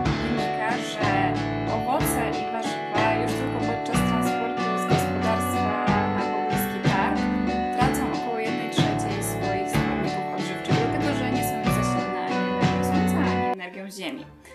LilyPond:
<<
  \new Staff \with { instrumentName = "Pedal steel guitar" } { \time 6/8 \key d \major \tempo 4. = 62 r2. | r2. | d''8 f''8 d''8 f''8 d''4 | a'4. g'8 r4 |
r2. | r2. | d''4 b'4 a'8 b'8 | }
  \new Staff \with { instrumentName = "Steel-string acoustic guitar" } { \time 6/8 \key d \major <d e a d' fis'>8 <a d' fis'>8 <e a d' fis'>8 <d e a d' fis'>8 <e a d' fis'>8 <a d' fis'>8 | <d e a d' fis'>8 <a d' fis'>8 <e a d' fis'>8 <d e a d' fis'>8 <e a d' fis'>8 <a d' fis'>8 | <b, fis b d' fis'>8 <b d' fis'>8 <fis b d' fis'>8 <b, fis b d' fis'>8 <fis b d' fis'>8 <b d' fis'>8 | <g b d' fis'>8 <b d' fis'>8 <g b d' fis'>8 <g b d'>8 <g b d' fis'>8 <b d' fis'>8 |
<d e a d' fis'>8 <a d' fis'>8 <e a d' fis'>8 <d e a d' fis'>8 <e a d' fis'>8 <a d' fis'>8 | <d e a d' fis'>8 <a d' fis'>8 <e a d' fis'>8 <d e a d' fis'>8 <e a d' fis'>8 <a d' fis'>8 | <b, fis b d' fis'>8 <b d' fis'>8 <fis b d' fis'>8 <b, fis b d' fis'>8 <fis b d' fis'>8 <b d' fis'>8 | }
  \new Staff \with { instrumentName = "Clean electric guitar" } { \clef bass \time 6/8 \key d \major <d a e'>8 <d a>8 <d a>8 <d a e'>4 <d a>8 | <d a e'>8 <d a>8 <d a>8 <d a e'>4 <d a>8 | <b, fis b>8 <b, fis>8 <b, fis>8 <b, fis b>4 <b, fis>8 | <g b d'>8 <g b>8 <g b>8 <g b d'>4 <g b>8 |
<d fis a>8 <d fis>8 <d fis>8 <d fis a>4 <d fis>8 | <d fis a>8 <d fis>8 <d fis>8 <d fis a>4 <d fis>8 | <b, fis b>8 <b, fis>8 <b, fis>8 <b, fis b>4 <b, fis>8 | }
  \new Staff \with { instrumentName = "Fingered electric bass" } { \clef bass \time 6/8 \key d \major d,8 r4 a,,4. | d,8 r4 a,,4. | b,,8 r4 fis,4. | g,,8 r4 d,4. |
d,8 r4 a,,4. | d,8 r4 a,,4. | b,,8 r4 fis,4. | }
  \new DrumStaff \with { instrumentName = "Drums" } \drummode { \time 6/8 <cymc bd>8 hh8 hh8 <hh ss>8 hh8 hh8 | <hh bd>8 hh8 hh8 <hh ss>8 hh8 hh8 | <hh bd>8 hh8 hh8 <hh sn>8 hh8 hh8 | <hh bd>8 hh8 <hh bd>8 <hh sn>8 hh8 hh8 |
<hh bd>8 hh8 hh8 <hh sn>8 hh8 hh8 | <hh bd>8 hh8 hh8 <hh sn>8 hh8 hh8 | <hh bd>8 hh8 hh8 <hh sn>8 hh8 hh8 | }
>>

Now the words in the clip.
wynika, że owoce i warzywa już tylko podczas transportu z gospodarstwa na pobliski targ tracą około 1 trzeciej swoich składników odżywczych, dlatego że nie są już zasilone ani energią słońca, ani energią ziemi.